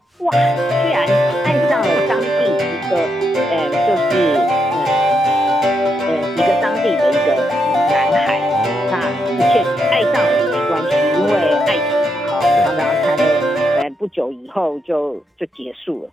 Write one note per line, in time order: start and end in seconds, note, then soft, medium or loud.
0.32 0.56 C3 medium
0.32 0.56 D3 medium
0.32 0.56 A3 medium
0.32 0.55 F4 medium
0.32 0.55 F5 medium
0.56 0.69 D3 soft
0.56 0.69 A3 soft
0.56 0.70 F4 soft
0.56 0.73 C5 medium
0.69 0.93 C3 soft
0.69 0.93 D3 medium
0.69 0.93 A3 medium
0.69 0.92 F4 medium
0.69 0.94 E5 medium
0.93 1.06 D3 soft
0.93 1.06 A3 soft
0.93 1.06 F4 soft
0.93 1.07 D5 medium
1.06 1.31 C3 medium
1.06 1.31 D3 medium
1.06 1.31 A3 medium
1.06 1.30 F4 medium
1.06 1.30 D5 medium
1.31 1.44 D3 soft
1.31 1.44 A3 soft
1.31 1.45 F4 soft
1.31 1.46 C5 medium
1.44 1.69 C3 medium
1.44 1.69 D3 medium
1.44 1.68 A3 medium
1.44 1.67 F4 medium
1.49 1.73 D5 medium
1.69 1.82 D3 soft
1.69 1.84 A3 soft
1.69 1.83 F4 soft
1.69 1.87 E5 medium
1.83 2.07 G2 medium
1.83 2.07 D3 medium
1.83 2.06 C4 medium
1.83 2.05 G4 medium
1.83 2.08 D5 medium
2.06 2.20 D3 soft
2.06 2.21 C4 soft
2.06 2.21 G4 soft
2.06 2.25 C5 medium
2.21 2.45 G2 soft
2.21 2.45 D3 medium
2.21 2.45 C4 medium
2.21 2.44 G4 medium
2.21 2.60 D5 medium
2.45 2.59 D3 soft
2.45 2.59 C4 soft
2.45 2.59 G4 soft
2.59 2.83 G2 medium
2.59 2.83 E3 medium
2.59 2.83 B3 medium
2.59 2.81 G4 medium
2.82 2.96 E3 soft
2.82 2.96 B3 soft
2.82 2.97 G4 medium
2.96 3.20 G2 medium
2.96 3.21 E3 medium
2.96 3.21 B3 medium
2.96 3.20 G4 medium
3.21 3.34 E3 soft
3.21 3.35 B3 soft
3.21 3.35 G4 medium
3.34 3.58 A2 medium
3.34 3.59 D3 medium
3.34 3.58 C4 medium
3.34 3.57 F4 medium
3.34 3.42 C5 medium
3.58 3.71 D3 soft
3.58 3.72 C4 soft
3.58 3.72 F4 soft
3.58 3.75 C5 medium
3.72 3.96 A2 medium
3.72 3.96 D3 medium
3.72 3.96 C4 medium
3.72 3.95 F4 medium
3.72 3.99 F5 medium
3.96 4.09 D3 soft
3.96 4.10 C4 soft
3.96 4.10 F4 soft
3.96 4.13 E5 medium
4.10 4.34 A2 medium
4.10 4.34 D3 medium
4.10 4.34 C4 medium
4.10 4.33 F4 medium
4.10 4.37 D5 medium
4.34 4.48 D3 soft
4.34 4.48 C4 soft
4.34 4.48 F4 soft
4.34 4.50 F5 medium
4.48 4.72 A2 medium
4.48 4.72 D3 soft
4.48 4.72 C4 medium
4.48 4.71 F4 medium
4.48 4.73 G5 medium
4.72 4.85 D3 soft
4.72 4.85 C4 soft
4.72 4.86 F4 soft
4.72 4.88 A5 medium
4.85 5.09 G2 medium
4.85 5.10 D3 medium
4.85 5.09 C4 medium
4.85 5.08 D4 medium
4.85 6.00 G5 loud
5.09 5.24 D3 soft
5.09 5.24 C4 soft
5.09 5.24 D4 soft
5.24 5.48 G2 medium
5.24 5.48 D3 medium
5.24 5.47 C4 medium
5.24 5.46 D4 medium
5.47 5.62 D3 soft
5.47 5.62 C4 soft
5.47 5.62 D4 medium
5.62 5.86 G2 medium
5.62 5.86 G3 medium
5.62 5.85 B3 medium
5.62 5.84 E4 medium
5.85 5.99 G3 soft
5.85 5.99 B3 soft
5.85 6.00 E4 soft
5.99 6.23 G2 medium
5.99 6.23 G3 medium
5.99 6.22 B3 medium
5.99 6.21 E4 medium
6.22 6.37 G3 soft
6.22 6.37 B3 medium
6.22 6.37 E4 medium
6.37 6.61 A2 medium
6.37 6.61 F3 medium
6.37 6.61 C4 medium
6.37 6.59 D4 medium
6.37 6.64 F5 medium
6.61 6.75 F3 soft
6.61 6.75 C4 soft
6.61 6.75 D4 soft
6.61 6.78 C5 medium
6.75 6.99 A2 soft
6.75 6.99 F3 medium
6.75 6.98 C4 medium
6.75 6.98 D4 medium
6.75 7.00 E5 medium
6.99 7.12 F3 soft
6.99 7.12 C4 soft
6.99 7.12 D4 soft
6.99 7.13 D5 medium
7.12 7.36 A2 medium
7.12 7.37 F3 medium
7.12 7.36 C4 medium
7.12 7.35 D4 medium
7.12 7.35 D5 medium
7.36 7.50 F3 soft
7.36 7.50 C4 soft
7.36 7.51 D4 soft
7.36 7.51 C5 medium
7.50 7.74 A2 medium
7.50 7.75 F3 medium
7.50 7.74 C4 medium
7.50 7.73 D4 medium
7.50 7.76 A5 medium
7.74 7.89 F3 soft
7.74 7.88 C4 soft
7.74 7.88 D4 soft
7.74 7.89 F5 medium
7.88 8.12 G2 medium
7.88 8.13 D3 medium
7.88 8.12 C4 medium
7.88 8.11 D4 medium
7.88 8.11 G5 medium
8.12 8.25 D3 soft
8.12 8.26 C4 soft
8.12 8.26 D4 medium
8.12 8.28 F5 medium
8.26 8.50 G2 medium
8.26 8.50 D3 medium
8.26 8.49 C4 medium
8.26 8.48 D4 medium
8.26 8.39 G5 medium
8.40 8.51 G5 medium
8.49 8.64 D3 soft
8.49 8.64 C4 soft
8.49 8.64 D4 soft
8.49 8.63 G5 medium
8.64 8.88 G2 medium
8.64 8.88 G3 medium
8.64 8.87 B3 medium
8.64 8.86 E4 medium
8.88 9.00 G3 soft
8.88 9.01 B3 soft
8.88 9.02 E4 soft
9.01 9.25 G2 medium
9.01 9.26 G3 medium
9.01 9.26 B3 medium
9.01 9.24 E4 medium
9.26 9.40 G3 soft
9.26 9.41 B3 medium
9.26 9.40 E4 medium
9.39 9.64 A2 medium
9.39 9.64 D3 medium
9.39 9.63 C4 medium
9.39 9.62 F4 medium
9.39 9.62 F5 loud
9.63 9.76 D3 soft
9.63 9.77 C4 soft
9.63 9.77 F4 soft
9.63 9.77 C5 medium
9.77 10.01 A2 medium
9.77 10.01 D3 medium
9.77 10.01 C4 medium
9.77 10.00 F4 medium
9.77 10.04 E5 medium
10.01 10.13 D3 soft
10.01 10.14 C4 soft
10.01 10.14 F4 soft
10.01 10.15 D5 medium
10.14 10.39 A2 medium
10.14 10.39 D3 medium
10.14 10.39 C4 medium
10.14 10.38 F4 medium
10.14 10.48 D5 medium
10.39 10.51 D3 soft
10.39 10.52 C4 soft
10.39 10.52 F4 soft
10.47 10.54 B4 medium
10.52 10.76 A2 medium
10.52 10.76 D3 medium
10.52 10.76 C4 medium
10.52 10.75 F4 medium
10.52 10.82 A4 medium
10.76 10.90 D3 soft
10.76 10.90 C4 soft
10.76 10.90 F4 soft
10.83 10.91 C5 medium
10.90 11.15 G2 medium
10.90 11.14 D3 medium
10.90 11.14 C4 medium
10.90 11.13 D4 medium
10.90 11.21 D5 medium
11.14 11.27 D3 soft
11.14 11.28 C4 soft
11.14 11.28 D4 soft
11.22 11.28 B4 medium
11.28 11.52 G2 medium
11.28 11.52 D3 medium
11.28 11.51 C4 medium
11.28 11.50 D4 medium
11.28 11.62 C5 medium
11.51 11.66 D3 soft
11.51 11.66 C4 soft
11.51 11.66 D4 medium
11.61 11.69 E5 medium
11.66 11.90 A2 medium
11.66 11.90 F3 medium
11.66 11.90 D4 medium
11.66 11.89 E4 medium
11.66 12.28 D5 medium
11.90 12.03 F3 soft
11.90 12.03 D4 soft
11.90 12.04 E4 medium
12.03 12.27 A2 soft
12.03 12.28 F3 medium
12.03 12.28 D4 medium
12.03 12.26 E4 medium
12.28 12.41 F3 soft
12.28 12.41 D4 soft
12.28 12.42 E4 medium
12.40 12.65 A2 medium
12.40 12.65 D3 medium
12.40 12.64 C4 medium
12.40 12.63 F4 medium
12.40 12.68 F5 loud
12.64 12.79 D3 soft
12.64 12.80 C4 soft
12.64 12.79 F4 medium
12.64 12.82 C5 medium
12.79 13.03 A2 medium
12.79 13.04 D3 medium
12.79 13.03 C4 medium
12.79 13.02 F4 medium
12.79 13.05 E5 medium
13.03 13.17 D3 soft
13.03 13.17 C4 soft
13.03 13.17 F4 soft
13.03 13.17 D5 medium
13.17 13.41 A2 medium
13.17 13.41 D3 medium
13.17 13.40 C4 medium
13.17 13.39 F4 medium
13.17 13.40 D5 medium
13.40 13.56 D3 soft
13.40 13.56 C4 soft
13.40 13.55 F4 soft
13.40 13.57 C5 medium
13.55 13.80 A2 medium
13.55 13.80 D3 medium
13.55 13.80 C4 medium
13.55 13.79 F4 medium
13.55 13.79 D5 medium
13.78 13.83 E5 medium